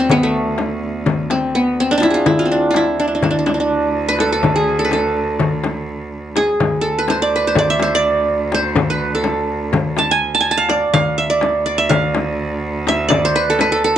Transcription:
0.00 2.26 D2 medium
0.00 0.17 C4 medium
0.00 0.25 D4 medium
0.10 1.37 B3 medium
0.10 darbuka dum loud
0.10 frame drum medium
0.23 2.01 A3 medium
0.58 darbuka tek medium
0.58 frame drum medium
0.83 darbuka ka soft
1.06 frame drum medium
1.06 darbuka dum medium
1.30 1.61 C4 medium
1.30 darbuka tek medium
1.30 frame drum medium
1.55 1.86 B3 medium
1.55 darbuka ka soft
1.80 1.92 C4 medium
1.91 2.45 C4 medium
1.91 1.97 D4 medium
1.98 2.51 D4 medium
1.98 2.09 F4 medium
2.02 2.20 E4 medium
2.02 darbuka tek medium
2.02 frame drum medium
2.10 2.32 F4 medium
2.10 3.32 G#4 medium
2.26 6.60 D2 medium
2.26 2.45 E4 medium
2.26 frame drum medium
2.26 darbuka dum medium
2.39 2.70 F4 medium
2.46 4.06 C4 medium
2.52 2.99 D4 medium
2.71 2.82 F4 medium
2.71 frame drum medium
2.75 4.15 E4 medium
2.75 darbuka tek medium
2.99 3.07 D4 medium
2.99 darbuka ka soft
3.08 3.14 D4 medium
3.15 3.23 D4 medium
3.22 3.30 D4 medium
3.22 frame drum medium
3.22 darbuka dum medium
3.31 3.38 D4 medium
3.39 3.46 D4 soft
3.46 3.54 D4 medium
3.46 darbuka tek medium
3.46 frame drum medium
3.54 3.60 D4 medium
3.60 5.09 D4 medium
3.72 darbuka ka soft
4.09 4.84 B4 loud
4.19 4.32 A4 medium
4.19 darbuka tek medium
4.19 frame drum medium
4.32 4.62 A4 medium
4.43 frame drum medium
4.43 darbuka dum medium
4.56 4.85 G#4 medium
4.79 4.92 A4 medium
4.85 5.94 B4 medium
4.91 6.10 A4 medium
4.91 darbuka tek medium
4.91 frame drum medium
5.17 darbuka ka soft
5.39 frame drum medium
5.39 darbuka dum medium
5.64 darbuka tek medium
5.64 frame drum medium
5.89 darbuka ka soft
6.36 6.87 G#4 medium
6.36 darbuka tek medium
6.36 frame drum medium
6.60 10.94 D2 medium
6.60 frame drum medium
6.60 darbuka dum medium
6.81 7.98 A4 medium
6.99 7.16 B4 medium
7.08 7.42 C5 medium
7.08 darbuka tek medium
7.08 frame drum medium
7.22 7.58 D5 medium
7.32 7.53 B4 medium
7.32 darbuka ka soft
7.47 7.82 C5 medium
7.55 7.94 D5 medium
7.55 frame drum medium
7.55 darbuka dum medium
7.70 8.62 E5 medium
7.80 8.54 C5 medium
7.80 darbuka tek medium
7.80 frame drum medium
7.95 8.93 D5 medium
8.52 8.96 C5 medium
8.52 darbuka tek medium
8.52 frame drum medium
8.76 frame drum loud
8.76 darbuka dum medium
8.90 9.99 B4 medium
9.15 10.17 A4 medium
9.24 darbuka tek medium
9.24 frame drum medium
9.49 darbuka ka soft
9.73 frame drum medium
9.73 darbuka dum medium
9.97 10.17 A5 medium
9.97 darbuka tek medium
9.97 frame drum medium
10.11 10.40 G#5 medium
10.22 darbuka ka soft
10.35 10.47 A5 medium
10.41 10.57 G#5 medium
10.51 11.28 A5 medium
10.57 10.93 F5 medium
10.69 11.29 D5 medium
10.69 darbuka tek medium
10.69 frame drum medium
10.93 13.98 D2 medium
10.93 11.24 F5 medium
10.93 frame drum medium
10.93 darbuka dum medium
11.18 11.78 E5 medium
11.30 11.65 D5 medium
11.41 darbuka tek medium
11.41 frame drum medium
11.66 12.64 D5 medium
11.66 darbuka ka soft
11.78 11.95 E5 medium
11.89 12.78 F5 medium
11.89 frame drum medium
11.89 darbuka dum medium
12.15 darbuka tek medium
12.15 frame drum medium
12.40 darbuka ka soft
12.87 13.80 E5 medium
12.87 darbuka tek medium
12.87 frame drum medium
13.09 13.98 D5 medium
13.09 frame drum loud
13.09 darbuka dum medium
13.25 13.42 C5 loud
13.36 13.60 B4 medium
13.48 13.72 A4 medium
13.48 darbuka ka soft
13.59 13.98 B4 medium
13.59 darbuka tek medium
13.59 frame drum medium
13.72 13.84 A4 medium
13.84 13.98 A4 medium

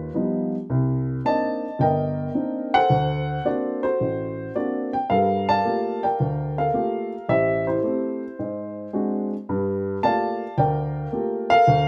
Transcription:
0.00 0.50 F4 medium
0.00 0.48 B4 medium
0.14 0.54 F3 soft
0.14 0.54 G3 soft
0.14 0.54 B3 soft
0.14 0.54 D#4 medium
0.70 1.17 C2 medium
1.25 1.64 A#3 medium
1.25 1.64 C4 soft
1.25 1.65 D4 soft
1.25 1.64 D#4 medium
1.25 2.32 D5 medium
1.25 1.81 D#5 medium
1.25 1.82 A5 medium
1.79 2.27 G1 medium
1.79 2.86 A#4 medium
1.79 2.86 D#5 medium
1.79 2.76 G5 medium
2.34 2.74 A#3 soft
2.34 2.74 C4 soft
2.34 2.74 D4 soft
2.34 2.74 D#4 soft
2.74 3.80 A4 medium
2.74 3.79 C5 medium
2.74 3.47 F#5 loud
2.90 3.37 D2 medium
3.45 3.84 A#3 soft
3.45 3.84 C4 soft
3.45 3.84 D4 soft
3.45 3.82 F#4 medium
3.45 3.84 D5 medium
3.83 4.54 F#4 soft
3.83 4.89 A4 medium
3.83 4.50 C5 medium
4.00 4.48 A1 soft
4.55 4.94 A#3 soft
4.55 4.94 C4 soft
4.55 4.94 D4 soft
4.55 4.94 F#4 medium
4.55 4.90 D5 medium
4.93 5.10 G5 medium
5.10 5.57 G2 medium
5.10 5.57 G3 medium
5.10 6.15 A4 medium
5.10 6.02 A#4 medium
5.10 5.48 F5 medium
5.49 6.02 D5 medium
5.49 6.54 F5 medium
5.49 6.04 A5 medium
5.64 6.04 A3 soft
5.64 6.04 A#3 soft
5.64 6.04 F4 soft
5.64 6.04 G4 medium
6.03 6.57 A#4 medium
6.03 7.08 D5 medium
6.03 6.59 G5 medium
6.20 6.67 D2 medium
6.58 7.25 A4 medium
6.58 7.25 A#4 medium
6.58 7.31 F5 medium
6.74 7.13 A3 medium
6.74 7.13 A#3 soft
6.74 7.13 F4 soft
6.74 7.13 G4 soft
7.29 7.76 A1 medium
7.29 7.66 G4 medium
7.29 7.66 C5 medium
7.29 7.64 E5 medium
7.67 8.35 E4 soft
7.67 7.82 G4 soft
7.67 9.27 C5 medium
7.83 8.22 A3 soft
7.83 8.23 C4 soft
7.83 8.23 G4 medium
8.39 8.86 G#2 medium
8.93 9.32 G#3 medium
8.93 9.33 C4 soft
8.93 9.33 D4 soft
8.93 9.33 F#4 medium
9.49 9.96 G2 medium
9.49 9.96 G3 medium
10.03 10.42 A3 medium
10.03 10.42 A#3 soft
10.03 10.42 F4 soft
10.03 10.43 G4 medium
10.03 10.58 D5 medium
10.03 11.09 F5 medium
10.03 10.59 A5 medium
10.58 11.05 D2 medium
10.58 11.50 A#4 medium
10.58 11.64 D5 medium
10.58 11.53 G5 medium
11.12 11.52 A3 soft
11.12 11.52 A#3 soft
11.12 11.52 F4 soft
11.12 11.52 G4 medium
11.50 11.87 A4 medium
11.50 11.87 A#4 medium
11.50 11.87 F5 loud
11.67 11.87 D2 medium

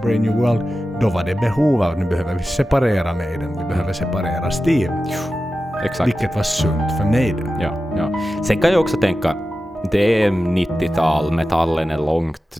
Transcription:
0.06 3.97 G2 medium
0.06 0.41 D5 soft
0.27 0.63 F5 soft
0.50 1.21 D3 soft
0.50 0.86 D5 soft
0.71 1.07 A#4 soft
0.94 1.65 D4 soft
0.94 1.30 F5 soft
1.16 1.52 D5 soft
1.38 1.73 A#5 medium
1.59 1.95 F5 soft
1.81 2.17 D5 soft
2.03 2.38 A#4 soft
2.25 2.60 F5 soft
2.47 2.82 D5 soft
2.70 3.04 F5 medium
2.90 3.26 D5 soft
3.12 3.47 A#4 soft
3.34 3.70 D3 soft
3.57 4.01 D4 soft
3.57 3.92 F5 soft
3.80 4.01 D5 soft
4.01 6.54 F2 medium
4.01 4.35 D#5 soft
4.23 4.58 G5 soft
4.44 5.13 C3 soft
4.44 4.79 D#5 soft
4.67 5.01 A4 soft
4.89 5.56 D#4 soft
4.89 5.22 G5 soft
5.10 5.44 D#5 soft
5.32 5.65 A5 medium
5.52 5.85 G5 soft
5.73 6.07 D#5 soft
5.73 6.54 D#6 soft
5.73 6.56 G6 soft
5.80 6.58 A6 soft
5.95 6.28 A4 soft
6.15 6.49 G5 soft
6.37 6.58 D#5 soft
6.58 7.89 D#2 medium
6.58 6.93 D5 soft
6.79 7.15 G5 medium
7.02 7.74 D4 soft
7.02 7.38 D5 soft
7.25 7.61 F4 soft
7.48 7.83 G5 soft
7.70 7.92 D5 soft
7.91 10.65 G#2 soft
7.91 8.28 D#5 soft
8.14 8.50 B5 medium
8.36 9.09 D#3 soft
8.36 8.73 D#5 soft
8.59 8.96 F4 soft
8.82 9.56 D#4 soft
8.82 9.19 B5 soft
9.05 9.42 D#5 soft
9.28 9.65 F5 soft
9.51 9.89 B5 soft
9.75 10.13 D#5 soft
9.99 10.36 F4 soft
10.22 10.60 B5 soft
10.45 10.68 D#5 soft
10.69 12.11 E2 soft
10.69 11.08 D#5 soft
10.94 11.33 G#5 soft
11.18 11.57 D#5 soft
11.42 11.82 E4 soft
11.67 12.07 G#5 soft
11.93 12.11 D#5 soft

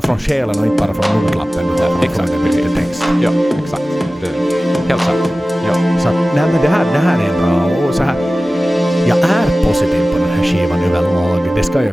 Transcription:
0.04 0.75 D2 loud
0.04 7.93 F3 medium
0.04 3.97 C4 medium
0.04 3.97 D4 medium
0.04 7.93 A4 medium
0.04 3.97 C5 medium
0.04 kick loud
0.04 closed hi-hat medium
0.29 closed hi-hat medium
0.54 closed hi-hat medium
0.78 1.26 D2 loud
0.78 kick medium
0.78 closed hi-hat medium
1.03 clap loud
1.03 closed hi-hat medium
1.28 1.76 D2 loud
1.28 kick medium
1.28 closed hi-hat medium
1.53 closed hi-hat medium
1.78 closed hi-hat medium
2.02 2.74 D2 loud
2.02 kick loud
2.02 closed hi-hat medium
2.27 closed hi-hat medium
2.52 closed hi-hat medium
2.77 3.24 D2 loud
2.77 kick medium
2.77 open hi-hat medium
3.02 clap loud
3.02 closed hi-hat medium
3.27 closed hi-hat medium
3.51 3.99 D3 loud
3.51 kick medium
3.51 closed hi-hat medium
3.76 closed hi-hat medium
4.01 4.39 F1 loud
4.01 7.93 C4 medium
4.01 7.93 E4 medium
4.01 5.97 C5 medium
4.01 kick loud
4.01 closed hi-hat medium
4.25 closed hi-hat medium
4.38 4.58 A1 loud
4.50 closed hi-hat medium
4.57 4.74 F1 loud
4.75 5.23 F1 loud
4.75 kick medium
4.75 closed hi-hat medium
5.00 clap loud
5.00 closed hi-hat medium
5.25 5.96 F1 loud
5.25 kick medium
5.25 closed hi-hat medium
5.50 closed hi-hat medium
5.74 closed hi-hat medium
5.99 7.95 D5 medium
7.97 9.92 D2 loud
7.97 11.88 F3 medium
7.97 11.88 C4 medium
7.97 11.88 D4 medium
7.97 11.88 A4 medium
7.97 11.88 C5 medium

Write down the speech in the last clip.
från själen och inte bara från notlappen du har Ja, framför exakt, dig med lite precis. text. ja, exakt. Helt sant. Ja. Så att, nej men det här, det här är en bra och så här. Jag är positiv på den här skivan överlag. Det ska ju